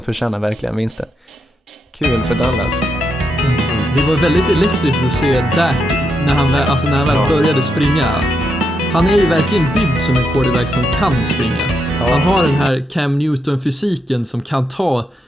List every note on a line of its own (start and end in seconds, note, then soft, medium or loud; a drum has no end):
0.12 closed hi-hat medium
0.51 closed hi-hat medium
0.90 closed hi-hat soft
1.28 closed hi-hat medium
1.67 closed hi-hat medium
2.04 2.22 E2 loud
2.04 3.59 E2 medium
2.04 2.44 G#4 medium
2.04 2.24 D#5 medium
2.04 kick loud
2.04 closed hi-hat medium
2.24 2.42 E2 medium
2.24 3.39 B3 medium
2.24 2.43 B4 medium
2.24 kick medium
2.24 closed hi-hat medium
2.43 2.61 E2 medium
2.43 3.59 B4 medium
2.43 2.53 D#5 medium
2.43 kick medium
2.43 snare soft
2.43 closed hi-hat medium
2.53 2.73 B4 medium
2.63 3.15 B1 medium
2.63 kick medium
2.63 closed hi-hat medium
2.72 2.82 C#5 medium
2.82 3.01 D#5 medium
2.82 snare medium
2.82 closed hi-hat medium
3.01 3.98 B2 soft
3.01 3.11 E5 medium
3.01 closed hi-hat medium
3.11 3.30 C#5 medium
3.20 3.38 D#2 medium
3.20 3.95 D#4 medium
3.20 kick loud
3.20 closed hi-hat medium
3.30 3.38 B4 medium
3.39 3.92 D#2 medium
3.39 3.50 A3 medium
3.39 3.58 G#4 medium
3.39 kick medium
3.39 closed hi-hat medium
3.50 3.77 B3 soft
3.58 3.96 G#4 medium
3.58 3.69 B4 medium
3.58 snare loud
3.58 closed hi-hat medium
3.69 3.87 C#5 medium
3.79 3.96 B3 medium
3.79 snare soft
3.79 closed hi-hat medium
3.87 3.98 B4 medium
3.97 4.07 E2 loud
3.97 4.93 E2 medium
3.97 4.07 E4 medium
3.97 4.17 C#5 medium
3.97 kick loud
3.97 closed hi-hat medium
4.07 4.36 F#4 medium
4.16 4.35 E2 medium
4.16 5.34 A3 medium
4.16 4.37 B4 medium
4.16 kick medium
4.16 closed hi-hat medium
4.35 4.54 E2 medium
4.35 4.46 F#4 medium
4.35 5.53 A4 medium
4.35 kick medium
4.35 closed hi-hat medium
4.45 4.64 B4 medium
4.54 5.07 E2 medium
4.54 5.88 F#3 medium
4.54 kick medium
4.54 snare soft
4.54 closed hi-hat medium
4.64 4.73 C#5 medium
4.73 4.93 A4 medium
4.73 snare medium
4.73 closed hi-hat medium
4.93 5.51 E2 medium
4.93 5.03 B4 medium
4.93 closed hi-hat medium
5.03 5.23 A4 medium
5.13 5.31 F#2 loud
5.13 5.89 D#4 medium
5.13 kick loud
5.13 closed hi-hat medium
5.23 5.33 G#4 medium
5.33 5.67 F#2 medium
5.33 5.72 A3 medium
5.33 5.52 F#4 medium
5.33 kick medium
5.33 closed hi-hat medium
5.52 5.88 E2 medium
5.52 5.89 F#4 medium
5.52 5.61 C#5 medium
5.52 snare medium
5.52 closed hi-hat medium
5.61 5.81 B4 medium
5.71 5.89 F#2 medium
5.71 6.09 A3 medium
5.71 kick medium
5.71 closed hi-hat medium
5.81 5.90 G#4 medium
5.89 6.86 E2 medium
5.89 6.08 E2 loud
5.89 6.29 G#4 medium
5.89 6.10 E5 medium
5.89 kick medium
5.89 closed hi-hat medium
6.10 6.27 E2 medium
6.10 7.25 C#4 medium
6.10 6.29 C#5 medium
6.10 kick medium
6.10 closed hi-hat medium
6.29 6.47 E2 medium
6.29 7.05 G#4 medium
6.29 6.37 E5 medium
6.29 kick medium
6.29 closed hi-hat medium
6.38 6.57 B4 medium
6.48 7.00 E2 medium
6.48 8.42 E3 medium
6.48 kick medium
6.48 closed hi-hat medium
6.57 6.66 C#5 medium
6.67 6.86 D#5 medium
6.67 snare loud
6.67 closed hi-hat medium
6.86 7.44 E2 medium
6.86 6.97 E5 medium
6.86 closed hi-hat medium
6.97 7.16 C#5 medium
7.06 7.24 G#2 medium
7.06 7.44 G#4 medium
7.06 kick loud
7.06 closed hi-hat medium
7.15 7.24 B4 medium
7.24 7.77 G#2 medium
7.24 7.64 C#4 medium
7.24 7.44 G#4 medium
7.24 kick medium
7.24 closed hi-hat medium
7.44 7.84 E2 medium
7.44 7.81 G#4 medium
7.44 7.53 B4 medium
7.44 snare medium
7.44 closed hi-hat medium
7.54 7.73 C#5 medium
7.64 7.82 C#4 medium
7.64 closed hi-hat soft
7.73 7.83 B4 medium
7.83 7.92 E2 loud
7.83 8.81 E2 medium
7.83 8.24 E4 medium
7.83 8.02 C#5 medium
7.83 kick loud
7.83 closed hi-hat medium
8.02 8.20 E2 medium
8.02 9.19 A3 medium
8.02 8.22 B4 medium
8.02 kick medium
8.02 closed hi-hat medium
8.21 8.39 E2 medium
8.21 8.32 F#4 medium
8.21 9.39 F#4 medium
8.21 kick loud
8.21 snare soft
8.21 closed hi-hat medium
8.31 8.50 B4 medium
8.41 8.93 E2 medium
8.41 9.74 F#3 medium
8.41 kick medium
8.41 closed hi-hat medium
8.50 8.60 C#5 medium
8.60 8.79 A4 medium
8.60 snare loud
8.60 closed hi-hat medium
8.80 9.37 E2 medium
8.80 8.90 B4 medium
8.80 closed hi-hat medium
8.90 9.09 A4 medium
9.00 9.17 C#2 medium
9.00 9.75 C#4 medium
9.00 kick loud
9.00 closed hi-hat medium
9.09 9.17 G#4 medium
9.18 9.36 G#2 medium
9.18 9.57 A3 medium
9.18 9.37 F#4 medium
9.18 kick medium
9.18 closed hi-hat medium
9.38 9.76 E2 medium
9.38 9.55 F#2 medium
9.38 9.77 E4 soft
9.38 9.47 C#5 medium
9.38 snare loud
9.38 closed hi-hat medium
9.48 9.67 B4 medium
9.57 9.74 E2 medium
9.57 9.77 A3 medium
9.57 kick medium
9.57 snare soft
9.57 closed hi-hat medium
9.67 9.76 A4 medium
9.76 9.94 E2 medium
9.76 11.31 E2 medium
9.76 10.16 G#4 medium
9.76 9.96 D#5 medium
9.76 kick loud
9.76 closed hi-hat medium
9.95 10.13 E2 medium
9.95 11.11 B3 medium
9.95 10.15 B4 medium
9.95 kick medium
9.95 closed hi-hat medium
10.15 10.32 E2 medium
10.15 11.31 B4 medium
10.15 10.25 D#5 medium
10.15 kick loud
10.15 closed hi-hat medium
10.25 10.44 B4 medium
10.34 10.86 B1 medium
10.34 kick medium
10.34 closed hi-hat medium
10.44 10.54 C#5 medium
10.54 10.72 D#5 medium
10.54 snare loud
10.54 closed hi-hat medium
10.73 11.70 B2 medium
10.73 10.82 E5 medium
10.73 closed hi-hat medium
10.83 11.02 C#5 medium
10.92 11.10 D#2 loud
10.92 11.67 D#4 medium
10.92 kick loud
10.92 closed hi-hat medium
11.02 11.11 B4 medium
11.11 11.63 D#2 medium
11.11 11.49 B3 medium
11.11 11.30 G#4 medium
11.11 kick medium
11.11 snare soft
11.11 closed hi-hat medium
11.30 11.68 G#4 medium
11.30 11.40 B4 medium
11.30 snare medium
11.30 closed hi-hat medium
11.40 11.59 C#5 medium
11.49 11.67 B3 medium
11.49 closed hi-hat medium
11.60 11.69 B4 medium
11.69 12.65 E2 medium
11.69 11.78 E2 loud
11.69 11.79 E4 medium
11.69 11.89 C#5 medium
11.69 kick loud
11.69 closed hi-hat medium
11.79 12.08 F#4 medium
11.88 12.05 E2 medium
11.88 12.68 A3 medium
11.88 12.08 B4 medium
11.88 kick medium
11.88 closed hi-hat soft
12.07 12.25 E2 medium
12.07 12.17 F#4 medium
12.07 12.68 A4 medium
12.07 kick medium
12.07 closed hi-hat medium
12.17 12.36 B4 medium
12.26 12.68 E2 medium
12.26 12.68 F#3 medium
12.26 kick medium
12.26 closed hi-hat medium
12.37 12.46 C#5 medium
12.45 12.66 A4 medium
12.45 snare loud
12.45 closed hi-hat medium
12.65 closed hi-hat medium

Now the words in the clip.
förtjänar verkligen vinsten. Kul för Dallas. Mm. Mm. Det var väldigt elektriskt att se Dak när han väl, alltså när han väl Ja. började springa. Han är ju verkligen byggd som en quarterback som kan springa. Ja. Han har den här Cam Newton-fysiken som kan ta